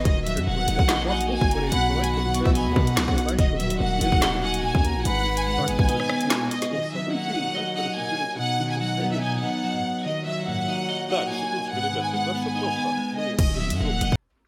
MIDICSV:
0, 0, Header, 1, 7, 480
1, 0, Start_track
1, 0, Key_signature, -6, "minor"
1, 0, Tempo, 416667
1, 61, Time_signature, 4, 2, 24, 8
1, 16308, End_track
2, 0, Start_track
2, 0, Title_t, "Flute"
2, 0, Program_c, 0, 73
2, 782, Note_on_c, 0, 78, 83
2, 1233, Note_off_c, 0, 78, 0
2, 1262, Note_on_c, 0, 80, 71
2, 1713, Note_off_c, 0, 80, 0
2, 1741, Note_on_c, 0, 82, 88
2, 1969, Note_off_c, 0, 82, 0
2, 1981, Note_on_c, 0, 83, 101
2, 2658, Note_off_c, 0, 83, 0
2, 2702, Note_on_c, 0, 85, 73
2, 2929, Note_off_c, 0, 85, 0
2, 2942, Note_on_c, 0, 83, 82
2, 3393, Note_off_c, 0, 83, 0
2, 4621, Note_on_c, 0, 78, 84
2, 5072, Note_off_c, 0, 78, 0
2, 5101, Note_on_c, 0, 80, 91
2, 5552, Note_off_c, 0, 80, 0
2, 5582, Note_on_c, 0, 82, 95
2, 5810, Note_off_c, 0, 82, 0
2, 5822, Note_on_c, 0, 83, 112
2, 6499, Note_off_c, 0, 83, 0
2, 6541, Note_on_c, 0, 80, 89
2, 7218, Note_off_c, 0, 80, 0
2, 16308, End_track
3, 0, Start_track
3, 0, Title_t, "Violin section"
3, 0, Program_c, 1, 48
3, 62, Note_on_c, 1, 75, 86
3, 263, Note_off_c, 1, 75, 0
3, 300, Note_on_c, 1, 76, 77
3, 502, Note_off_c, 1, 76, 0
3, 542, Note_on_c, 1, 78, 95
3, 1218, Note_off_c, 1, 78, 0
3, 1260, Note_on_c, 1, 78, 80
3, 1462, Note_off_c, 1, 78, 0
3, 1500, Note_on_c, 1, 80, 89
3, 1952, Note_off_c, 1, 80, 0
3, 1981, Note_on_c, 1, 78, 112
3, 2326, Note_off_c, 1, 78, 0
3, 2350, Note_on_c, 1, 80, 80
3, 2444, Note_off_c, 1, 80, 0
3, 2463, Note_on_c, 1, 78, 90
3, 2807, Note_off_c, 1, 78, 0
3, 2829, Note_on_c, 1, 76, 85
3, 2923, Note_off_c, 1, 76, 0
3, 2941, Note_on_c, 1, 80, 78
3, 3143, Note_off_c, 1, 80, 0
3, 3182, Note_on_c, 1, 78, 82
3, 3859, Note_off_c, 1, 78, 0
3, 3902, Note_on_c, 1, 75, 84
3, 4103, Note_off_c, 1, 75, 0
3, 4141, Note_on_c, 1, 76, 80
3, 4343, Note_off_c, 1, 76, 0
3, 4382, Note_on_c, 1, 78, 85
3, 5058, Note_off_c, 1, 78, 0
3, 5101, Note_on_c, 1, 78, 88
3, 5302, Note_off_c, 1, 78, 0
3, 5341, Note_on_c, 1, 80, 78
3, 5792, Note_off_c, 1, 80, 0
3, 5821, Note_on_c, 1, 78, 101
3, 6166, Note_off_c, 1, 78, 0
3, 6190, Note_on_c, 1, 80, 87
3, 6284, Note_off_c, 1, 80, 0
3, 6302, Note_on_c, 1, 78, 94
3, 6647, Note_off_c, 1, 78, 0
3, 6669, Note_on_c, 1, 80, 84
3, 7456, Note_off_c, 1, 80, 0
3, 7501, Note_on_c, 1, 75, 84
3, 7703, Note_off_c, 1, 75, 0
3, 7742, Note_on_c, 1, 75, 82
3, 7943, Note_off_c, 1, 75, 0
3, 7981, Note_on_c, 1, 76, 76
3, 8182, Note_off_c, 1, 76, 0
3, 8223, Note_on_c, 1, 78, 90
3, 8899, Note_off_c, 1, 78, 0
3, 8940, Note_on_c, 1, 78, 80
3, 9142, Note_off_c, 1, 78, 0
3, 9180, Note_on_c, 1, 80, 89
3, 9632, Note_off_c, 1, 80, 0
3, 9659, Note_on_c, 1, 78, 103
3, 10005, Note_off_c, 1, 78, 0
3, 10029, Note_on_c, 1, 80, 72
3, 10123, Note_off_c, 1, 80, 0
3, 10142, Note_on_c, 1, 78, 86
3, 10487, Note_off_c, 1, 78, 0
3, 10509, Note_on_c, 1, 76, 81
3, 10603, Note_off_c, 1, 76, 0
3, 10621, Note_on_c, 1, 80, 77
3, 10822, Note_off_c, 1, 80, 0
3, 10862, Note_on_c, 1, 78, 74
3, 11539, Note_off_c, 1, 78, 0
3, 11581, Note_on_c, 1, 75, 82
3, 11782, Note_off_c, 1, 75, 0
3, 11821, Note_on_c, 1, 76, 76
3, 12023, Note_off_c, 1, 76, 0
3, 12061, Note_on_c, 1, 78, 84
3, 12738, Note_off_c, 1, 78, 0
3, 12780, Note_on_c, 1, 78, 84
3, 12982, Note_off_c, 1, 78, 0
3, 13020, Note_on_c, 1, 80, 75
3, 13472, Note_off_c, 1, 80, 0
3, 13500, Note_on_c, 1, 78, 93
3, 13846, Note_off_c, 1, 78, 0
3, 13869, Note_on_c, 1, 80, 81
3, 13963, Note_off_c, 1, 80, 0
3, 13980, Note_on_c, 1, 78, 91
3, 14326, Note_off_c, 1, 78, 0
3, 14349, Note_on_c, 1, 80, 81
3, 15135, Note_off_c, 1, 80, 0
3, 15180, Note_on_c, 1, 75, 81
3, 15382, Note_off_c, 1, 75, 0
3, 15422, Note_on_c, 1, 75, 83
3, 15623, Note_off_c, 1, 75, 0
3, 15660, Note_on_c, 1, 76, 77
3, 15862, Note_off_c, 1, 76, 0
3, 15902, Note_on_c, 1, 78, 94
3, 16308, Note_off_c, 1, 78, 0
3, 16308, End_track
4, 0, Start_track
4, 0, Title_t, "Clean electric guitar"
4, 0, Program_c, 2, 27
4, 61, Note_on_c, 2, 51, 91
4, 303, Note_on_c, 2, 54, 81
4, 544, Note_on_c, 2, 58, 90
4, 779, Note_on_c, 2, 63, 84
4, 1016, Note_on_c, 2, 75, 104
4, 1242, Note_off_c, 2, 63, 0
4, 1256, Note_on_c, 2, 63, 94
4, 1261, Note_off_c, 2, 51, 0
4, 1486, Note_off_c, 2, 58, 0
4, 1500, Note_on_c, 2, 58, 94
4, 1502, Note_off_c, 2, 54, 0
4, 1979, Note_off_c, 2, 63, 0
4, 1979, Note_off_c, 2, 75, 0
4, 1981, Note_off_c, 2, 58, 0
4, 1981, Note_on_c, 2, 47, 94
4, 2222, Note_on_c, 2, 51, 83
4, 2460, Note_on_c, 2, 54, 104
4, 2701, Note_on_c, 2, 59, 82
4, 2943, Note_on_c, 2, 63, 96
4, 3170, Note_off_c, 2, 59, 0
4, 3181, Note_off_c, 2, 47, 0
4, 3184, Note_on_c, 2, 59, 90
4, 3409, Note_off_c, 2, 54, 0
4, 3421, Note_off_c, 2, 51, 0
4, 3423, Note_on_c, 2, 54, 93
4, 3901, Note_on_c, 2, 51, 98
4, 3902, Note_off_c, 2, 54, 0
4, 3902, Note_off_c, 2, 63, 0
4, 3903, Note_off_c, 2, 59, 0
4, 4142, Note_on_c, 2, 54, 83
4, 4382, Note_on_c, 2, 58, 86
4, 4625, Note_on_c, 2, 63, 88
4, 4861, Note_on_c, 2, 75, 97
4, 5088, Note_off_c, 2, 63, 0
4, 5101, Note_off_c, 2, 51, 0
4, 5101, Note_on_c, 2, 63, 87
4, 5326, Note_off_c, 2, 58, 0
4, 5340, Note_on_c, 2, 58, 93
4, 5341, Note_off_c, 2, 54, 0
4, 5820, Note_off_c, 2, 58, 0
4, 5821, Note_off_c, 2, 63, 0
4, 5821, Note_off_c, 2, 75, 0
4, 5821, Note_on_c, 2, 44, 91
4, 6056, Note_on_c, 2, 51, 86
4, 6298, Note_on_c, 2, 56, 88
4, 6543, Note_on_c, 2, 59, 82
4, 6780, Note_on_c, 2, 63, 101
4, 7004, Note_off_c, 2, 59, 0
4, 7017, Note_on_c, 2, 59, 94
4, 7021, Note_off_c, 2, 44, 0
4, 7245, Note_off_c, 2, 56, 0
4, 7259, Note_off_c, 2, 51, 0
4, 7259, Note_on_c, 2, 56, 87
4, 7739, Note_off_c, 2, 59, 0
4, 7740, Note_off_c, 2, 56, 0
4, 7741, Note_off_c, 2, 63, 0
4, 7741, Note_on_c, 2, 51, 88
4, 7983, Note_on_c, 2, 54, 75
4, 8224, Note_on_c, 2, 58, 85
4, 8459, Note_on_c, 2, 63, 78
4, 8696, Note_on_c, 2, 75, 98
4, 8922, Note_off_c, 2, 63, 0
4, 8936, Note_on_c, 2, 63, 91
4, 8941, Note_off_c, 2, 51, 0
4, 9166, Note_off_c, 2, 58, 0
4, 9180, Note_on_c, 2, 58, 85
4, 9182, Note_off_c, 2, 54, 0
4, 9658, Note_off_c, 2, 63, 0
4, 9658, Note_off_c, 2, 75, 0
4, 9661, Note_off_c, 2, 58, 0
4, 9662, Note_on_c, 2, 47, 94
4, 9902, Note_on_c, 2, 51, 76
4, 10140, Note_on_c, 2, 54, 96
4, 10381, Note_on_c, 2, 59, 82
4, 10623, Note_on_c, 2, 63, 89
4, 10850, Note_off_c, 2, 59, 0
4, 10861, Note_off_c, 2, 47, 0
4, 10864, Note_on_c, 2, 59, 80
4, 11089, Note_off_c, 2, 54, 0
4, 11101, Note_off_c, 2, 51, 0
4, 11103, Note_on_c, 2, 54, 89
4, 11581, Note_on_c, 2, 51, 93
4, 11582, Note_off_c, 2, 54, 0
4, 11582, Note_off_c, 2, 59, 0
4, 11582, Note_off_c, 2, 63, 0
4, 11821, Note_on_c, 2, 54, 78
4, 12062, Note_on_c, 2, 58, 83
4, 12305, Note_on_c, 2, 63, 82
4, 12541, Note_on_c, 2, 75, 94
4, 12768, Note_off_c, 2, 63, 0
4, 12781, Note_off_c, 2, 51, 0
4, 12782, Note_on_c, 2, 63, 83
4, 13005, Note_off_c, 2, 58, 0
4, 13019, Note_on_c, 2, 58, 88
4, 13021, Note_off_c, 2, 54, 0
4, 13500, Note_off_c, 2, 58, 0
4, 13501, Note_off_c, 2, 63, 0
4, 13501, Note_off_c, 2, 75, 0
4, 13501, Note_on_c, 2, 44, 87
4, 13737, Note_on_c, 2, 51, 83
4, 13978, Note_on_c, 2, 56, 84
4, 14223, Note_on_c, 2, 59, 80
4, 14460, Note_on_c, 2, 63, 96
4, 14684, Note_off_c, 2, 59, 0
4, 14698, Note_on_c, 2, 59, 86
4, 14701, Note_off_c, 2, 44, 0
4, 14925, Note_off_c, 2, 56, 0
4, 14939, Note_off_c, 2, 51, 0
4, 14939, Note_on_c, 2, 56, 84
4, 15420, Note_off_c, 2, 56, 0
4, 15420, Note_off_c, 2, 59, 0
4, 15421, Note_off_c, 2, 63, 0
4, 15422, Note_on_c, 2, 51, 89
4, 15664, Note_on_c, 2, 54, 78
4, 15904, Note_on_c, 2, 58, 90
4, 16140, Note_on_c, 2, 63, 79
4, 16308, Note_off_c, 2, 51, 0
4, 16308, Note_off_c, 2, 54, 0
4, 16308, Note_off_c, 2, 58, 0
4, 16308, Note_off_c, 2, 63, 0
4, 16308, End_track
5, 0, Start_track
5, 0, Title_t, "French horn section"
5, 0, Program_c, 3, 60
5, 61, Note_on_c, 3, 51, 84
5, 61, Note_on_c, 3, 58, 77
5, 61, Note_on_c, 3, 66, 93
5, 1962, Note_off_c, 3, 51, 0
5, 1962, Note_off_c, 3, 58, 0
5, 1982, Note_on_c, 3, 59, 81
5, 1982, Note_on_c, 3, 75, 91
5, 3863, Note_off_c, 3, 66, 0
5, 3882, Note_off_c, 3, 59, 0
5, 3882, Note_off_c, 3, 75, 0
5, 3902, Note_on_c, 3, 51, 83
5, 3902, Note_on_c, 3, 58, 77
5, 3902, Note_on_c, 3, 66, 96
5, 5802, Note_off_c, 3, 51, 0
5, 5802, Note_off_c, 3, 66, 0
5, 5803, Note_off_c, 3, 58, 0
5, 5821, Note_on_c, 3, 56, 84
5, 5821, Note_on_c, 3, 63, 77
5, 5821, Note_on_c, 3, 71, 90
5, 7545, Note_off_c, 3, 56, 0
5, 7545, Note_off_c, 3, 63, 0
5, 7545, Note_off_c, 3, 71, 0
5, 7741, Note_on_c, 3, 39, 79
5, 7741, Note_on_c, 3, 54, 88
5, 7742, Note_on_c, 3, 46, 71
5, 9642, Note_off_c, 3, 39, 0
5, 9642, Note_off_c, 3, 46, 0
5, 9642, Note_off_c, 3, 54, 0
5, 9661, Note_on_c, 3, 47, 80
5, 9661, Note_on_c, 3, 54, 71
5, 9661, Note_on_c, 3, 63, 87
5, 11562, Note_off_c, 3, 47, 0
5, 11562, Note_off_c, 3, 54, 0
5, 11562, Note_off_c, 3, 63, 0
5, 11580, Note_on_c, 3, 39, 78
5, 11580, Note_on_c, 3, 46, 71
5, 11580, Note_on_c, 3, 54, 88
5, 13481, Note_off_c, 3, 39, 0
5, 13481, Note_off_c, 3, 46, 0
5, 13481, Note_off_c, 3, 54, 0
5, 13500, Note_on_c, 3, 44, 77
5, 13501, Note_on_c, 3, 51, 74
5, 13501, Note_on_c, 3, 59, 87
5, 15402, Note_off_c, 3, 44, 0
5, 15402, Note_off_c, 3, 51, 0
5, 15402, Note_off_c, 3, 59, 0
5, 16308, End_track
6, 0, Start_track
6, 0, Title_t, "808-style bass"
6, 0, Program_c, 4, 38
6, 61, Note_on_c, 4, 27, 107
6, 429, Note_on_c, 4, 42, 102
6, 446, Note_off_c, 4, 27, 0
6, 536, Note_off_c, 4, 42, 0
6, 541, Note_on_c, 4, 27, 109
6, 772, Note_off_c, 4, 27, 0
6, 781, Note_on_c, 4, 27, 101
6, 903, Note_off_c, 4, 27, 0
6, 909, Note_on_c, 4, 34, 97
6, 1600, Note_off_c, 4, 34, 0
6, 1628, Note_on_c, 4, 30, 106
6, 1967, Note_off_c, 4, 30, 0
6, 1981, Note_on_c, 4, 35, 111
6, 2795, Note_off_c, 4, 35, 0
6, 2829, Note_on_c, 4, 34, 108
6, 3068, Note_on_c, 4, 39, 98
6, 3086, Note_off_c, 4, 34, 0
6, 3175, Note_off_c, 4, 39, 0
6, 3181, Note_on_c, 4, 47, 109
6, 3422, Note_on_c, 4, 37, 95
6, 3439, Note_off_c, 4, 47, 0
6, 3542, Note_off_c, 4, 37, 0
6, 3548, Note_on_c, 4, 35, 106
6, 3887, Note_off_c, 4, 35, 0
6, 3901, Note_on_c, 4, 27, 112
6, 4362, Note_off_c, 4, 27, 0
6, 4381, Note_on_c, 4, 27, 107
6, 4612, Note_off_c, 4, 27, 0
6, 4621, Note_on_c, 4, 27, 100
6, 4743, Note_off_c, 4, 27, 0
6, 4749, Note_on_c, 4, 27, 98
6, 5440, Note_off_c, 4, 27, 0
6, 5469, Note_on_c, 4, 39, 111
6, 5708, Note_on_c, 4, 34, 100
6, 5726, Note_off_c, 4, 39, 0
6, 5816, Note_off_c, 4, 34, 0
6, 5821, Note_on_c, 4, 32, 106
6, 6429, Note_on_c, 4, 51, 99
6, 6446, Note_off_c, 4, 32, 0
6, 6541, Note_on_c, 4, 32, 98
6, 6559, Note_off_c, 4, 51, 0
6, 6662, Note_off_c, 4, 32, 0
6, 6669, Note_on_c, 4, 32, 107
6, 6781, Note_off_c, 4, 32, 0
6, 15421, Note_on_c, 4, 27, 103
6, 15788, Note_on_c, 4, 42, 98
6, 15805, Note_off_c, 4, 27, 0
6, 15895, Note_off_c, 4, 42, 0
6, 15901, Note_on_c, 4, 27, 109
6, 16131, Note_off_c, 4, 27, 0
6, 16141, Note_on_c, 4, 27, 99
6, 16263, Note_off_c, 4, 27, 0
6, 16269, Note_on_c, 4, 34, 97
6, 16308, Note_off_c, 4, 34, 0
6, 16308, End_track
7, 0, Start_track
7, 0, Title_t, "Drums"
7, 61, Note_on_c, 9, 36, 120
7, 61, Note_on_c, 9, 42, 86
7, 176, Note_off_c, 9, 42, 0
7, 177, Note_off_c, 9, 36, 0
7, 306, Note_on_c, 9, 42, 67
7, 421, Note_off_c, 9, 42, 0
7, 427, Note_on_c, 9, 42, 82
7, 542, Note_off_c, 9, 42, 0
7, 781, Note_on_c, 9, 42, 86
7, 897, Note_off_c, 9, 42, 0
7, 909, Note_on_c, 9, 36, 95
7, 1021, Note_on_c, 9, 38, 114
7, 1024, Note_off_c, 9, 36, 0
7, 1028, Note_on_c, 9, 39, 95
7, 1137, Note_off_c, 9, 38, 0
7, 1143, Note_off_c, 9, 39, 0
7, 1390, Note_on_c, 9, 42, 70
7, 1505, Note_off_c, 9, 42, 0
7, 1628, Note_on_c, 9, 36, 101
7, 1743, Note_on_c, 9, 42, 72
7, 1744, Note_off_c, 9, 36, 0
7, 1858, Note_off_c, 9, 42, 0
7, 1981, Note_on_c, 9, 42, 85
7, 2096, Note_off_c, 9, 42, 0
7, 2347, Note_on_c, 9, 42, 81
7, 2462, Note_off_c, 9, 42, 0
7, 2701, Note_on_c, 9, 42, 83
7, 2816, Note_off_c, 9, 42, 0
7, 2829, Note_on_c, 9, 36, 97
7, 2941, Note_on_c, 9, 42, 73
7, 2944, Note_off_c, 9, 36, 0
7, 3056, Note_off_c, 9, 42, 0
7, 3181, Note_on_c, 9, 36, 102
7, 3297, Note_off_c, 9, 36, 0
7, 3309, Note_on_c, 9, 42, 71
7, 3421, Note_on_c, 9, 38, 111
7, 3424, Note_off_c, 9, 42, 0
7, 3428, Note_on_c, 9, 39, 92
7, 3537, Note_off_c, 9, 38, 0
7, 3543, Note_off_c, 9, 39, 0
7, 3548, Note_on_c, 9, 36, 96
7, 3663, Note_on_c, 9, 42, 76
7, 3664, Note_off_c, 9, 36, 0
7, 3778, Note_off_c, 9, 42, 0
7, 3785, Note_on_c, 9, 42, 76
7, 3900, Note_off_c, 9, 42, 0
7, 3900, Note_on_c, 9, 42, 85
7, 3901, Note_on_c, 9, 36, 120
7, 4016, Note_off_c, 9, 36, 0
7, 4016, Note_off_c, 9, 42, 0
7, 4145, Note_on_c, 9, 42, 68
7, 4261, Note_off_c, 9, 42, 0
7, 4267, Note_on_c, 9, 42, 78
7, 4382, Note_off_c, 9, 42, 0
7, 4621, Note_on_c, 9, 42, 83
7, 4736, Note_off_c, 9, 42, 0
7, 4749, Note_on_c, 9, 36, 99
7, 4861, Note_on_c, 9, 38, 123
7, 4864, Note_off_c, 9, 36, 0
7, 4867, Note_on_c, 9, 39, 98
7, 4976, Note_off_c, 9, 38, 0
7, 4982, Note_off_c, 9, 39, 0
7, 5229, Note_on_c, 9, 42, 69
7, 5345, Note_off_c, 9, 42, 0
7, 5468, Note_on_c, 9, 36, 100
7, 5583, Note_on_c, 9, 42, 69
7, 5584, Note_off_c, 9, 36, 0
7, 5698, Note_off_c, 9, 42, 0
7, 5821, Note_on_c, 9, 42, 87
7, 5936, Note_off_c, 9, 42, 0
7, 6187, Note_on_c, 9, 42, 81
7, 6302, Note_off_c, 9, 42, 0
7, 6541, Note_on_c, 9, 42, 83
7, 6656, Note_off_c, 9, 42, 0
7, 6669, Note_on_c, 9, 36, 101
7, 6782, Note_on_c, 9, 42, 74
7, 6784, Note_off_c, 9, 36, 0
7, 6897, Note_off_c, 9, 42, 0
7, 6909, Note_on_c, 9, 37, 69
7, 7021, Note_off_c, 9, 37, 0
7, 7021, Note_on_c, 9, 37, 100
7, 7136, Note_off_c, 9, 37, 0
7, 7150, Note_on_c, 9, 42, 73
7, 7262, Note_on_c, 9, 38, 114
7, 7265, Note_off_c, 9, 42, 0
7, 7268, Note_on_c, 9, 39, 96
7, 7377, Note_off_c, 9, 38, 0
7, 7383, Note_off_c, 9, 39, 0
7, 7503, Note_on_c, 9, 42, 76
7, 7619, Note_off_c, 9, 42, 0
7, 7626, Note_on_c, 9, 42, 75
7, 7628, Note_on_c, 9, 38, 62
7, 7741, Note_off_c, 9, 42, 0
7, 7743, Note_off_c, 9, 38, 0
7, 15421, Note_on_c, 9, 36, 113
7, 15421, Note_on_c, 9, 42, 84
7, 15421, Note_on_c, 9, 49, 94
7, 15536, Note_off_c, 9, 36, 0
7, 15536, Note_off_c, 9, 42, 0
7, 15536, Note_off_c, 9, 49, 0
7, 15787, Note_on_c, 9, 42, 82
7, 15902, Note_off_c, 9, 42, 0
7, 16141, Note_on_c, 9, 42, 79
7, 16256, Note_off_c, 9, 42, 0
7, 16269, Note_on_c, 9, 36, 98
7, 16308, Note_off_c, 9, 36, 0
7, 16308, End_track
0, 0, End_of_file